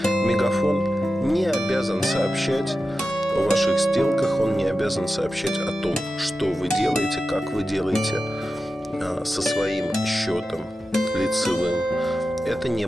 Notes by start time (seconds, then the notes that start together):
Already playing: E3 G3
0.03 G2 E4 C5
0.53 G3
1.01 E3 E4
1.52 G3 D5
2.00 C#3 E3 G3 G4 E5
2.51 G4
2.73 D5
2.99 E3 C#5
3.49 G3 C#5
3.98 C#3 E4
4.22 G4
4.47 G3
4.95 E3 G4
5.46 G3 D5
5.93 D3 E5
6.43 A4
6.70 F#5
6.92 D4 E5
7.42 F#4
7.91 A2 A4 D5
8.43 F#4
8.93 D4 A4
9.41 F#4
9.46 D5
9.92 A2 E5
10.42 C5
10.92 A3 C5
11.42 C4 C5
11.91 E2 G4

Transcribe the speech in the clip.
Мегафон не обязан сообщать о ваших сделках, он не обязан сообщать о том, что вы делаете, как вы делаете а, со своим счетом лицевым. Это не